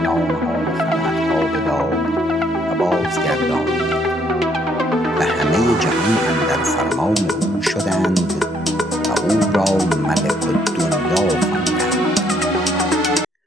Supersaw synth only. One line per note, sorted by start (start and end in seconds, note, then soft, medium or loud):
0.00 0.32 E4 loud
0.92 1.82 E4 loud
1.92 2.82 E4 medium
2.92 3.57 G4 loud
3.67 4.32 G4 medium
4.92 5.82 A4 loud
5.92 6.82 B4 medium
6.92 7.57 E4 loud
7.67 8.32 E4 medium
8.92 9.82 D#4 loud
9.92 10.82 E4 loud
10.92 11.57 F#4 loud
11.67 12.32 F#4 loud
12.92 13.25 A4 loud